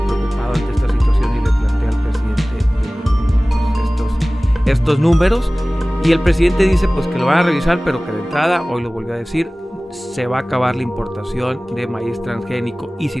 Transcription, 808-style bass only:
Already playing: G1
0.77 G1
1.00 G1
1.46 A#1
2.60 A#1
3.06 A#1
3.29 A#1
4.44 A#1
4.66 A#2
5.12 F1
5.69 G1
5.98 F1
6.27 F1
6.72 F1

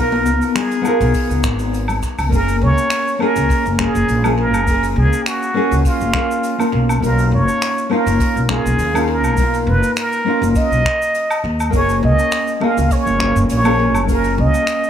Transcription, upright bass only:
Already playing: B1
0.25 C#2
1.01 B1
1.30 C#2
1.44 G#1
2.19 C#2
2.32 F#1
2.61 C#2
3.36 C#2
3.66 F#1
3.95 F#1
4.08 A#1
4.53 F#1
4.96 C#2
5.71 C#2
6.01 F#1
6.73 B1
7.02 B1
7.32 F#1
8.06 F#1
8.36 B1
8.66 B1
8.79 D#2
9.24 B1
9.67 F#1
10.42 F#1
10.71 B1
11.44 D#2
11.73 F#1
12.03 C#2
12.78 C#2
13.07 F#1
13.36 F#1
13.50 A#1
13.95 F#1
14.38 C#2

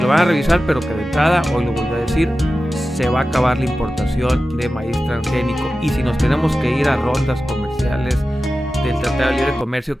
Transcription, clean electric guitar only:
Already playing: F#3 G#3 C#4 F#4
0.18 C#4
0.49 D#3
0.81 C#4
1.14 F#4
1.45 C#4
1.76 F#4
2.10 A#3
2.40 D#3
2.74 C#4
3.04 F#4
3.36 C#4
3.67 F#4
3.98 A#3
4.29 D#3
4.61 C4
4.93 G#4
5.26 C4
5.56 G#4
5.88 G#3
6.21 D#3
6.53 C4
6.84 G#4
7.16 C4
7.49 G#4
7.80 G#3
8.44 D#4
8.75 F4
9.08 D#4
9.38 F4

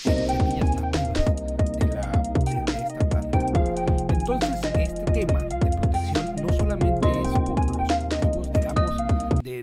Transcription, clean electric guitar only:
0.08 D#5
0.29 G5
0.61 G#5
0.83 G5
0.94 F5
1.16 D#5
1.59 D#5
1.81 D#5
2.03 F5
2.47 G5
2.68 F5
2.90 D#5
3.33 G5
3.55 F5
3.77 G5
4.09 G#5
4.31 G5
4.42 F5
4.64 D#5
5.08 D#5
5.28 D#5
5.51 F5
5.94 G5
6.15 F5
6.37 D#5
6.81 F5
7.03 D#5
7.24 G5
7.57 G#5
7.79 G5
7.89 F5
8.11 D#5
8.54 D#5
8.77 D#5
8.99 F5

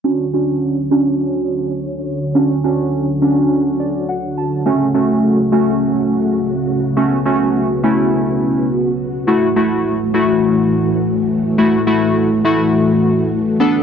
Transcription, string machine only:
0.05 D3 F#4 C#5
4.66 C#3 A3
6.97 B3
9.28 A2 E3 A3
13.61 D3 B3 A4

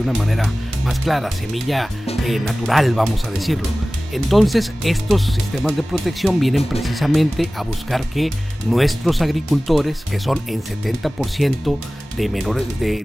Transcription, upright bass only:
0.04 muted upright bass stroke
0.15 G#1
0.44 A#1
0.73 C2
1.02 D2
1.31 F2
1.50 muted upright bass stroke
1.60 G2
1.90 G#2
2.19 C3
2.47 A#2
2.77 G2
3.06 E2
3.24 muted upright bass stroke
3.35 F2
3.64 D2
3.94 D#2
4.22 C2
4.52 A#1
4.80 G#1
5.10 G1
5.39 G2
5.49 F2
5.58 D2
5.68 F2
5.97 G2
6.15 muted upright bass stroke
6.26 A2
6.56 F2
6.85 A#2
7.04 muted upright bass stroke
7.14 G#2
7.43 F2
7.73 D2
8.02 A#1
8.31 G1
8.60 G#1
8.90 A#1
9.18 D#2
9.47 C#2
9.66 muted upright bass stroke
9.77 D#2
9.95 muted upright bass stroke
10.06 G2
10.35 A#2
10.64 G#2
10.94 G2
11.24 F2
11.53 D#2
11.82 C#2
12.11 A#1
12.40 G1
12.70 E1

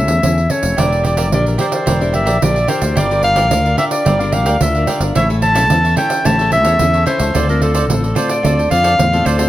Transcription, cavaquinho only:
0.77 G4 A#4 D5 E5
1.04 G4 A#4 D5 E5
1.17 G4 A#4 D5 E5
1.46 A#4 D5 E5
1.58 G4 A#4 D5 E5
1.86 G4 A#4 D5 E5
2.00 A#4 D5 E5
2.12 G4 A#4 D5 E5
2.26 G4 A#4 D5 E5
2.55 A#4 D5 E5
2.67 G4 A#4 D5 E5
2.80 A#4 D5 E5
2.95 G4 A#4 D5 F5
3.22 G4 A#4 D5 F5
3.36 G4 A#4 D5 F5
3.65 A#4 D5 F5
3.77 G4 A#4 D5 F5
4.05 G4 A#4 D5 F5
4.19 A#4 D5 F5
4.32 G4 A#4 D5 F5
4.46 G4 A#4 D5 F5
4.75 A#4 D5 F5
4.87 G4 A#4 D5 F5
5.00 A#4 D5 F5
5.15 E4 A4 C#5 E5
5.42 E4 A4 C#5 E5
5.55 E4 A4 C#5 E5
5.84 A4 C#5 E5
5.96 E4 A4 C#5 E5
6.24 E4 A4 C#5 E5
6.39 A4 C#5 E5
6.51 E4 A4 C#5 E5
6.65 E4 A4 C#5 E5
6.93 A4 C#5 E5
7.06 E4 A4 C#5 E5
7.19 A4 C#5 E5
7.34 F4 A4 C5 D5
7.61 F4 A4 C5 D5
7.74 F4 A4 C5 D5
8.03 A4 C5 D5
8.15 F4 A4 C5 D5
8.43 F4 A4 C5 D5
8.57 A4 C5 D5
8.70 F4 A4 C5 D5
8.83 F4 A4 C5 D5
9.12 A4 C5 D5
9.25 F4 A4 C5 D5
9.38 A4 C5 D5

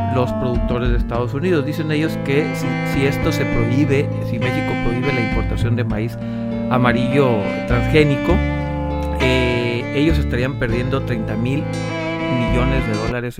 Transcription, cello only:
2.03 A3
2.33 C4
2.62 C4
3.23 D4
4.42 C4
5.02 C4
6.81 A3
7.11 C4
7.42 C4
7.71 C4
8.01 D4
9.20 E4
9.80 D4
11.60 C4
11.90 E4
12.19 E4
12.80 F4

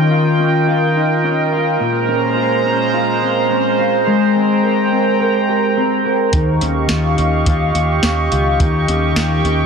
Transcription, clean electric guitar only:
Already playing: D#3 C#4 D#4 F4
0.11 F4
0.40 C#4
0.68 F4
0.96 D#4
1.24 C#4
1.52 F4
1.80 A#2
2.08 C#4
2.36 F4
2.65 C#4
2.94 F4
3.22 C4
3.50 C#4
3.79 F4
4.07 G#3
4.36 C4
4.63 A#4
4.92 C4
5.20 A#4
5.49 G4
5.77 C4
6.05 A#4
6.33 D#3
6.61 C#4
6.90 F4
7.18 C#4
7.46 F4
7.75 G4
8.04 C#4
8.32 F4
8.60 D#3
8.88 C#4
9.16 F4
9.45 C#4

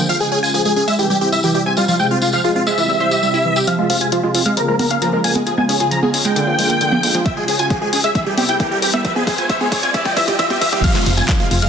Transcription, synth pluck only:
0.09 F3
0.21 G#3
0.32 C#4
0.43 F4
0.54 F3
0.65 G#3
0.76 C#4
0.88 G#3
0.99 E3
1.10 G3
1.21 C4
1.32 E4
1.44 E3
1.55 G3
1.66 C4
1.77 G3
1.88 F3
2.00 G#3
2.11 C4
2.22 F4
2.33 F3
2.44 G#3
2.56 C4
2.67 G#3
2.78 E3
2.89 G3
3.00 C5
3.11 G4
3.23 G3
3.34 E4
3.45 E3
3.56 G4
3.67 F3
3.79 G#3
3.90 C4
4.01 F4
4.12 F3
4.23 G#3
4.35 C4
4.46 G#3
4.57 F3
4.68 G#3
4.79 A#3
4.91 C#4
5.02 F3
5.13 G#3
5.24 A#3
5.35 G#3
5.47 F3
5.58 G#3
5.69 C#4
5.80 F4
5.91 F3
6.02 G#3
6.14 C#4
6.25 G#3
6.36 D3
6.47 F3
6.58 G#3
6.70 A#3
6.81 D3
6.92 F3
7.03 G#3
7.14 F3
7.26 F3
7.37 G#3
7.48 C#4
7.59 F4
7.70 F3
7.82 G#3
7.93 C#4
8.04 G#3
8.15 E3
8.26 G3
8.38 C4
8.49 E4
8.60 E3
8.71 G3
8.82 C4
8.94 G3
9.05 F3
9.16 G#3
9.27 C4
9.38 F4
9.50 F3
9.61 G#3
9.72 C4
9.83 F4
9.94 E3
10.06 G3
10.17 E3
10.28 G3
10.39 E3
10.50 G3
10.62 E3
10.73 G3
10.84 F3
10.95 G#3
11.06 C4
11.18 F4
11.29 F3
11.40 G#3
11.51 C4
11.62 G#3

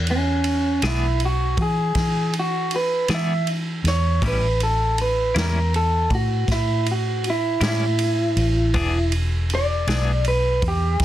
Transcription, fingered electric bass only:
Already playing: E2
0.82 B1
1.58 E3
1.96 E3
3.09 E3
3.84 E2
4.22 A1
5.36 E2
6.11 A2
6.48 A2
7.61 A2
8.36 A1
8.74 E1
9.87 B1
10.62 E2
11.00 E2

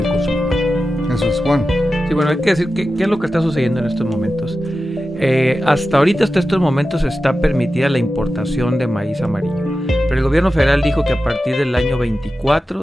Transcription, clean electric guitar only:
Already playing: D3 D4 D5
0.05 F3
0.28 D4
0.52 D3
0.75 F3
0.98 D4
1.22 D5
1.45 D3
1.69 F3
1.92 F3
2.16 D4
2.39 E3
2.62 A3
2.86 E4
3.09 E5
3.33 E3
3.56 A3
3.80 A3
4.03 E4
4.27 E3
4.50 G3
4.73 E4
4.97 E5
5.20 E3
5.43 G3
5.67 G3
5.91 E4
6.14 D3
6.38 F3
6.61 D4
6.84 D5
7.08 D3
7.31 F3
7.55 F3
7.78 D4
8.02 D3
8.25 F3
8.48 D4
8.72 D5
8.96 D3
9.19 F3
9.42 F3
9.66 D4

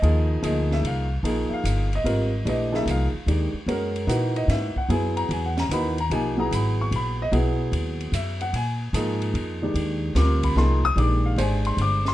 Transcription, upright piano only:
Already playing: D#5
0.02 F3 A#3 D#4 G#4
0.42 F3 A#3 D#4 G#4 D#5
0.73 E5
0.87 F5
1.24 F3 A#3 D#4 G#4
1.49 E5
1.54 F5
1.95 D#5
2.04 G3 C4 F4 A#4
2.45 E3 A3 D4 G4 D#5
2.72 F3 A#3 D#4 G#4 E5
2.85 E5
2.90 F5
3.27 D#3 G#3 D4 G4
3.68 G#3 C#4 F#4 A#4
4.07 E3 A#3 D#4 F#4 F#5
4.37 D#5
4.50 E5
4.77 F#5
4.90 F#3 B3 E4 G#4 G#5
5.17 A#5
5.31 G#5
5.46 F#5
5.60 A#5
5.71 E3 A#3 D#4 F#4 B5
6.00 A#5
6.11 F3 A#3 D#4 G4 G#5
6.37 F#3 B3 E4 G#4 A#5
6.55 B5
6.81 C#6
6.96 B5
7.22 D#5
7.32 F#3 B3 E4 G#4
8.15 E5
8.42 F#5
8.56 G#5
8.94 F3 A#3 D#4 G#4
9.62 D#3 G#3 D4 G4
10.15 G3 C4 F4 A#4 D6
10.44 B5
10.57 F3 A#3 D#4 G#4 C6
10.85 D#6
10.96 D#3 G#3 D4 G4 D6
11.26 F5
11.37 G#3 D4 G4 C5 G#5
11.67 C6
11.81 D6
12.08 C6

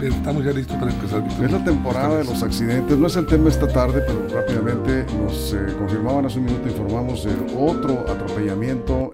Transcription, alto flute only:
Already playing: A3
2.32 F4
2.53 D#4
2.72 F4
2.92 G4
3.10 A4
3.31 A#4
3.50 C5
3.71 D#5
3.91 C5
4.12 A#4
4.30 C5
4.52 A#4
4.64 A4
4.78 F4
4.91 D#4
5.11 D4
5.31 D#4
5.50 D#4
7.50 F#4
7.71 A4
7.91 A#4

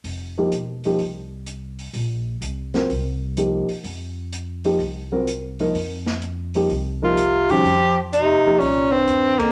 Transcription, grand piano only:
0.38 F3 A#3 D#4 G4
0.85 F3 A#3 D#4 G4
2.74 F#3 C4 F4 A#4
3.37 F3 A#3 D#4 G4
4.65 F3 A#3 D#4 G4
5.12 F#3 C4 F4 A#4
5.60 F3 A#3 D#4 A#4
6.55 F3 A#3 D#4 G4
7.02 F3 A#3 D#4 A#4
7.50 D#3 G3 C#4 F#4
8.46 F3 A#3 D#4 G4

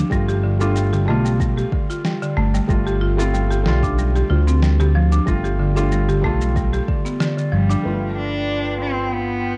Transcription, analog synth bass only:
0.11 G1
1.08 B1
2.37 G1
2.69 G1
3.66 B1
4.30 D2
5.27 G1
6.24 B1
7.53 G1
7.85 G1

